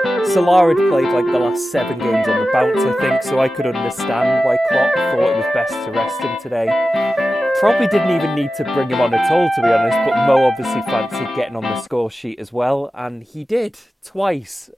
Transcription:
0.04 G3 B3 D4 G4 B4
0.18 B3 D4 G4 A4
0.27 G3 D4 G4
0.40 F4
0.50 E4
0.67 F4
0.76 G3 B3 D4 G4
0.91 F4
1.02 F3 C4 E4 A4
1.26 F3 C4 E4 A4
1.41 C4 E4 A4
1.75 F3 C4 E4 A4
2.00 A3 C4 E4 B4
2.13 C4 E4 B4 E5
2.24 A3 C4 E4 B4 D5
2.37 B4
2.48 C5
2.61 A4
2.74 A3 C4 E4 G4 B4
2.87 B4
2.98 G3 C4 E4 G4 C5
3.10 E5
3.24 G3 C4 E4 G4
3.37 C4 E4 G4
3.72 G3 C4 E4 G4
3.98 G3 B3 D4 G4
4.10 B3 D4 G4
4.21 G3 B3 D4 G4 E5
4.68 G3 B3 D4 D5
4.73 G4
4.93 F3 C4 E4 A4 C5
5.17 F3 C4 C#5
5.21 E4 A4
5.34 C4 E4 A4
5.41 D5
5.69 C4 E4 A4, muted clean electric guitar stroke
5.93 C4 E4 B4
6.08 B4, muted clean electric guitar stroke
6.19 C4 E4 B4
6.67 C4 E4 E5
6.71 B4
6.94 G3 C4 E4 G4
7.17 G3 C4 E4 D5, muted clean electric guitar stroke
7.32 C4 E4 G4
7.42 C5
7.68 G3 C4 E4 G4 D5
7.92 G3 B3 D4 G4 E5
8.05 B3 D4 G4
8.17 B3 D4 G4, muted clean electric guitar stroke
8.65 G3 B3 D4 G4
8.91 F3 C4 E4 A4
9.13 F3 C4 G5
9.17 E4 A4
9.28 C4 E4 A4
9.62 F3 C4 F5
9.67 E4 A4
9.87 A3 C4 E5
9.91 E4 B4
10.03 C4 E4 B4
10.11 A3 C4 F5
10.16 E4 B4
10.36 G5
10.62 A3 C4 E4 B4
10.87 G3 C4 E4 G4
11.11 G3 C4 E4 G4
11.25 C4 E4 G4
11.62 G3 C4 E4 G4

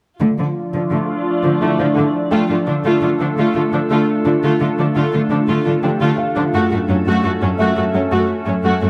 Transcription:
0.21 D3 F3 A3 D4 F4 D5
0.38 D3 F3
0.74 D3 F3
0.91 D3 A3
1.43 D3 F3
1.62 D3 A3 E4 E5
1.79 D3 F3
1.96 D3
2.31 D3 A3 D4 F4 A4 G5
2.49 D3 A3 F4
2.67 D3 F3 D4
2.84 D3 A3 F4
3.02 D3 A3 F4
3.20 D3 F3 D4
3.37 D3 A3 F4
3.55 D3 A3 F4
3.72 D3 F3 D4
3.90 D3 A3 F4
4.26 D3 F3 D4
4.43 D3 A3 F4
4.61 D3 A3 F4
4.78 D3 F3 D4
4.95 D3 A3 F4
5.13 D3 A3 F4
5.31 D3 F3 D4
5.48 D3 A3 F4
5.65 D3 A3 F4
5.83 D3 F3 D4 G4 G5
6.01 D3 A3 F4
6.18 F4 F5
6.36 D3 F3 D4
6.54 F#2 A3 C#4 F#4 A4
6.71 F#2 A3 F#4
6.89 F#2 F#3 C#4
7.06 F#2 A3 F#4
7.24 F#2 A3 F#4
7.41 F#2 F#3 C#4
7.58 F#2 A3 F#4 E5
7.76 F#2 A3 F#4
7.94 F#2 F#3 C#4
8.11 F#2 A3 F#4
8.47 F#2 F#3 C#4
8.64 F#2 A3 F#4
8.82 F#2 A3 F#4

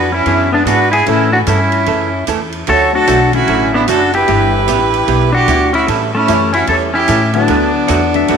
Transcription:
Already playing: F2 F#4 B4
0.12 C#4 E4
0.26 F#2 E3 B3 D4 G#4, ride
0.52 G#3 B3 D4 E4 G#4
0.65 G#2 E3 B3 D4 F#4 G#4, hi-hat pedal, ride
0.70 B4
0.92 E4 G#4, ride
1.06 A2 C#3 E3 A3 C#4 E4 A4, ride
1.10 E4
1.32 D4 F#4
1.47 G2 C#3 E3 A3 C#4 E4 A4, hi-hat pedal, ride
1.72 ride
1.86 F#2 C#3 E3 A3 C#4 A4, ride
2.27 E2 C#3 E3 A3 C#4 A4, hi-hat pedal, ride
2.52 ride
2.67 D2 D3 F#3 A3 C#4 F#4 A4 C#5, ride
2.93 F#3 A3 D4 F#4 A4 C#5
3.07 B1 D3 F#3 A3 C#4 F#4, hi-hat pedal, ride
3.31 D3 F#3 A3 C#4 E4 F#4, ride
3.36 F#4
3.48 A1 D3 F#3 A3 C#4 F#4, ride
3.74 B3 D4 E4
3.88 F#1 D3 F#3 A3 C#4 D4 F#4 A4, hi-hat pedal, ride
4.13 E4 G4 B4, ride
4.27 G1 E3 G3 B3 D4 E4 G4, ride
4.68 A1 G3 B3 E4 G4, hi-hat pedal, ride
4.94 ride
5.08 B1 G3 B3 E4 G4, ride
5.33 D4 F#4 G4
5.47 D2 G3 B3 E4 G4, hi-hat pedal, ride
5.73 C#4 E4 F#4, ride
5.87 A2 E3 G3 A3 C#4 E4 A4, ride
6.15 A3 C#4 E4
6.26 F#2 E3 G3 A3 C#4 E4 G4 A4, hi-hat pedal, ride
6.53 C#4 E4 F#4, ride
6.67 E2 E3 G3 C#4 E4 A4 C#5, ride
6.94 C#4 E4 G4
7.08 A2 E3 G3 C#4 E4 A4, hi-hat pedal, ride
7.33 D3 F#3 A3 B3 D4 E4, ride
7.48 D2 D3 F#3 A3 D4 F#4 B4, ride
7.88 E2 D3 F#3 A3 D4 F#4 B4 F#5, hi-hat pedal, ride
8.14 D3 F#3 A3 B3 D4 E5, ride
8.28 F#2 D3 F#3 A3 D4 F#4 B4 F#5, ride

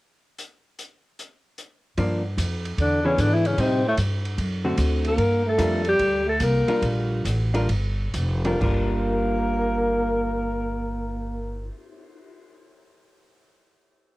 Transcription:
0.38 closed hi-hat
0.79 closed hi-hat
1.19 closed hi-hat
1.58 closed hi-hat
1.98 G2 F3 A#3 D4, kick, ride
2.38 F2, kick, hi-hat pedal, ride
2.65 ride
2.77 E2 D3 D4, kick, ride
3.03 C#3 E3 B3 C#4 D4 G#4
3.17 G#2 D3 D4, kick, hi-hat pedal, ride
3.31 E3 E4
3.45 C#3 C#4, ride
3.58 A2 C3 G3 C4 D#4, kick, ride
3.86 A2 A3
3.97 G2, kick, hi-hat pedal, ride
4.25 ride
4.38 F#2, kick, ride
4.65 D3 A3 C4 F#4
4.77 D2, kick, hi-hat pedal, ride
5.04 A#3 A#4, ride
5.18 G2, kick, ride
5.46 A3 A4
5.58 F2 G3 D4 F4 A#4, kick, hi-hat pedal, ride
5.85 G3 G4, ride
5.99 D2, kick, ride
6.26 A3 A4
6.40 C2 A#3 A#4, kick, hi-hat pedal, ride
6.68 G3 D4 F4 A#4, ride
6.82 A#1, kick, ride
7.25 A1, kick, hi-hat pedal, ride
7.54 G3 D4 F4 A#4, ride
7.69 G1, kick, ride
8.14 F1, kick, hi-hat pedal, ride
8.45 G3 D4 F4 A#4, ride
8.60 G1 G3 A#3 D4 F4 A#4, kick, crash
8.92 cymbal swell

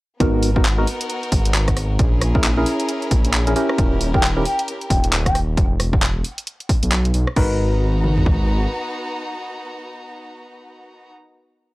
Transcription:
0.20 G#1 B3 D#4 F#4 A#4, kick, closed hi-hat
0.43 open hi-hat
0.56 B3 D#4 F#4 A#4, kick
0.65 clap
0.78 B3 D#4 F#4 A#4
0.87 open hi-hat
1.01 closed hi-hat
1.10 closed hi-hat
1.23 closed hi-hat
1.32 G#1, kick, open hi-hat
1.45 G#1, closed hi-hat
1.54 clap
1.68 kick, cross-stick, closed hi-hat
1.77 cross-stick, open hi-hat
1.99 A#1 C#4 E4 G#4 A#4, kick, closed hi-hat
2.21 cross-stick, open hi-hat
2.35 C#4 E4 G#4 A#4, kick
2.44 clap
2.57 C#4 E4 G#4 A#4
2.66 open hi-hat
2.80 closed hi-hat
2.89 closed hi-hat
3.02 closed hi-hat
3.11 A#1, kick, open hi-hat
3.25 A#1, closed hi-hat
3.33 clap
3.47 C#4 E4 G#4 A#4, closed hi-hat
3.56 C#4 E4 G4 A#4, open hi-hat
3.69 cross-stick
3.78 D#1, kick, closed hi-hat
4.01 open hi-hat
4.14 C#4 E4 G4 A#4 G5, kick
4.23 clap
4.37 C#4 E4 G4 A#4
4.45 G5, open hi-hat
4.59 closed hi-hat
4.68 closed hi-hat
4.81 closed hi-hat
4.90 D#1 G5, kick, open hi-hat
5.04 D#1, closed hi-hat
5.13 clap
5.26 G5, kick, cross-stick, closed hi-hat
5.35 cross-stick, open hi-hat
5.57 E1, kick, closed hi-hat
5.80 cross-stick, open hi-hat
5.93 kick
6.02 clap
6.25 open hi-hat
6.38 closed hi-hat
6.47 closed hi-hat
6.60 closed hi-hat
6.69 kick, open hi-hat
6.83 B1, closed hi-hat
6.92 clap
7.05 closed hi-hat
7.14 B1, open hi-hat
7.27 cross-stick
7.36 G#1 B3 D#4 F#4 A#4 B4 A#5, kick, crash
8.04 mid tom
8.17 floor tom
8.26 kick

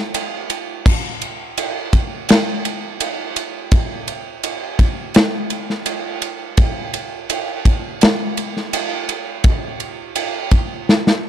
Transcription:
0.14 ride
0.50 ride
0.86 kick, crash
1.21 ride
1.57 ride
1.93 kick, ride
2.29 snare, ride
2.65 ride
3.00 ride
3.36 ride
3.72 kick, ride
4.08 ride
4.43 ride
4.79 kick, ride
5.14 snare, ride
5.50 ride
5.70 snare
5.86 ride
6.22 ride
6.57 kick, ride
6.94 ride
7.30 ride
7.65 kick, ride
8.01 snare, ride
8.37 ride
8.57 snare
8.73 ride
9.09 ride
9.44 kick, ride
9.80 ride
10.15 ride
10.51 kick, ride
10.89 snare
11.07 snare

